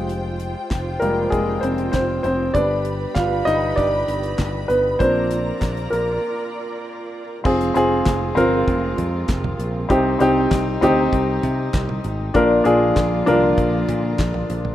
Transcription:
Already playing: F1 G#3 F4 G4 C5 G5
0.09 closed hi-hat
0.40 closed hi-hat
0.71 F1, kick, snare, clap, closed hi-hat
1.00 F1 G3 G#3 A#3 F4 A#4, closed hi-hat
1.30 F1 G#3 G#4, kick, closed hi-hat
1.61 F1 C4 C5, closed hi-hat
1.78 closed hi-hat
1.92 F1 C4 C5, kick, snare, clap, closed hi-hat
2.23 F1 C4 C5, closed hi-hat
2.54 G1 G3 B3 D4 G4 B4 D5 B5, kick, closed hi-hat
2.85 closed hi-hat
3.15 G1 F4 F5, kick, snare, clap, closed hi-hat
3.45 G1 D#4 D#5, closed hi-hat
3.76 G1 D4 D5, kick, closed hi-hat
4.08 G1, closed hi-hat
4.23 closed hi-hat
4.38 G1, kick, snare, clap, closed hi-hat
4.68 G1 B3 B4, closed hi-hat
4.99 A#1 F3 A#3 C4 D4 F4 A#4 C5 D5 A#5, kick, closed hi-hat
5.31 snare, closed hi-hat
5.61 A#1, kick, snare, clap, closed hi-hat
5.77 closed hi-hat
5.90 A#1 A#3 A#4, closed hi-hat
7.44 F1 C3 F3 G#3 C4 F4 G#4, kick, crash
7.61 closed hi-hat
7.74 F1 C4 F4 G#4, snare, closed hi-hat
8.06 F1, kick, snare, clap, closed hi-hat
8.35 G1 C4 F4 A#4, closed hi-hat, floor tom
8.68 F1, kick, closed hi-hat
8.98 F2, closed hi-hat, floor tom
9.28 F1, kick, snare, clap, closed hi-hat
9.44 floor tom
9.59 A#1, closed hi-hat
9.89 C2 C3 G3 C4 D#4 G4, kick, closed hi-hat
10.19 C2 C4 D#4 G4, closed hi-hat
10.51 C2, kick, snare, clap, closed hi-hat
10.81 D2 C4 D#4 G4, closed hi-hat, floor tom
11.13 C2, kick, closed hi-hat
11.43 C3, closed hi-hat, floor tom
11.73 C2, kick, snare, clap, closed hi-hat
11.89 floor tom
12.04 G#1, closed hi-hat
12.34 A#1 A#2 D3 F3 A#3 D4 F4 A#4, kick, closed hi-hat
12.64 A#1 D4 F4 G#4, closed hi-hat
12.96 A#1, kick, snare, clap, closed hi-hat
13.26 C2 D4 F4 A#4, closed hi-hat, floor tom
13.58 A#1, kick, closed hi-hat
13.89 A#2, closed hi-hat, floor tom
14.18 A#1, kick, snare, clap, closed hi-hat
14.34 floor tom
14.50 A#1, closed hi-hat
14.65 floor tom

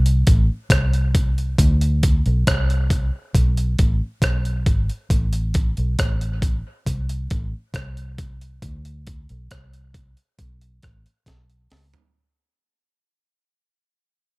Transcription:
Already playing: C2
0.06 closed hi-hat
0.27 A1, kick, closed hi-hat
0.70 C2, kick, cross-stick, closed hi-hat
0.94 closed hi-hat
1.15 kick, closed hi-hat
1.38 closed hi-hat
1.58 D2, kick, closed hi-hat
1.81 closed hi-hat
2.03 kick, closed hi-hat
2.26 B1, closed hi-hat
2.47 C2, kick, cross-stick, closed hi-hat
2.70 closed hi-hat
2.90 kick, closed hi-hat
3.35 B1, kick, closed hi-hat
3.57 closed hi-hat
3.79 A1, kick, closed hi-hat
4.22 B1, kick, cross-stick, closed hi-hat
4.45 closed hi-hat
4.66 G#1, kick, closed hi-hat
4.89 closed hi-hat
5.10 A1, kick, closed hi-hat
5.33 closed hi-hat
5.54 kick, closed hi-hat
5.77 B1, closed hi-hat
5.99 A1, kick, cross-stick, closed hi-hat
6.21 closed hi-hat
6.42 kick, closed hi-hat
6.86 C2, kick, closed hi-hat
7.09 closed hi-hat
7.30 A1, kick, closed hi-hat
7.74 C2, kick, cross-stick, closed hi-hat
7.97 closed hi-hat
8.18 kick, closed hi-hat
8.41 closed hi-hat
8.62 D2, kick, closed hi-hat
8.85 closed hi-hat
9.07 kick, closed hi-hat
9.29 B1, closed hi-hat
9.51 C2, kick, cross-stick, closed hi-hat
9.73 closed hi-hat
9.94 kick, closed hi-hat
10.17 closed hi-hat
10.39 B1, kick, closed hi-hat
10.61 closed hi-hat
10.82 A1, kick, cross-stick, closed hi-hat
11.06 closed hi-hat
11.26 B1, kick, snare, closed hi-hat
11.50 closed hi-hat
11.70 C#2, snare, open hi-hat
11.94 closed hi-hat, floor tom

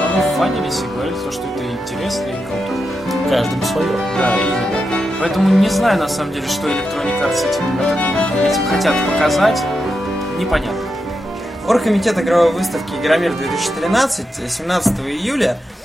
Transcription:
Already playing: B1 B3 D4 E4 G4 E5
0.15 D2 D4 F#4 D5
0.34 C4 D4 F#4 C5
0.54 A3 A4
0.74 G2 B3 G4 B4
0.96 B3 D4 G4
1.34 F#4
1.55 B3 D4 G4
1.75 A4
1.93 G2 D4 D5
2.13 B3 D4 G4
2.31 E4 E5
2.48 G2 D4 B4 D5
2.67 C4 E4 G4 C5
2.86 D4 D5
3.05 F#2 C4 A4 C5
3.24 A3 D4 A4 D5
3.43 F#4 F#5
3.61 G2 E4 G4 E5
3.79 G3 D4 B4 D5
3.98 G4 G5
4.16 B1 F#4 F#5
4.34 G3 D4 B4
4.53 G4 G5
4.71 C2 E4 A4 A5
4.90 G3 E4 F#4 A4 F#5
5.10 E4 E5
5.30 D2 D4 B4 D5
5.50 G3 D4 B4
5.90 D2
6.09 F#3 D4 A4
6.47 G2 D4 D5
6.66 G3 D4 F#4 B4 F#5
6.85 E4 E5
7.03 G2 F#4 B4 F#5
7.23 G3 E4 C5 E5
7.41 D4 D5
7.59 F#2 C4 A4 C5
7.78 A3 D4 A4 D5
7.97 F#4 F#5
8.14 G2 E4 G4 E5
8.33 B3 D4 G4 D5
8.52 G4 G5
8.69 B1 D4 G4 G5
8.87 B3 D4 F#4 G4 F#5
9.05 E4 E5
9.25 D2 D4 F#4 D5
9.43 C4 D4 F#4 C5
9.63 A3 A4
9.84 G2 B3 G4 B4
10.05 B3 D4 G4
10.45 F#4
10.65 B3 D4 G4
10.85 A4
11.04 G2 D4
11.23 A#3 D4 F4 G4
11.43 D#4 G4 A#4
11.62 G2 F4
11.80 C4 D#4 G4
11.99 D4 C5 D#5
12.16 F#2 C4
12.35 A3 D4 A4
12.54 F#4 A4 D5
12.72 G2 D#4
12.90 G3 D4 A#4
13.09 G4 A#4 D5
13.27 A#1 G4
13.46 G3 D4 A4 A#4
13.65 G4 A#4 D5
13.84 C2 F4

